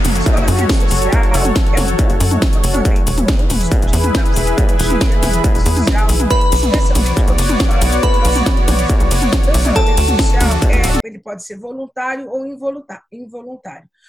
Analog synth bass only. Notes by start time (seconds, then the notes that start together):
0.05 F#1
0.37 F#1
0.48 F#2
0.91 F#1
1.34 F#1
1.77 F#1
2.10 F#1
2.20 F#2
2.64 F#1
3.07 E1
3.50 E1
3.82 E1
3.93 E2
4.36 E1
4.79 E1
5.23 E1
5.55 E1
5.66 E2
6.09 B1
6.52 B1
6.95 B1
7.28 B1
7.38 F#1
7.82 B1
8.25 B1
8.68 B1
9.00 B1
9.11 F#1
9.54 B1
9.97 D2
10.41 D2
10.73 D2
10.84 D1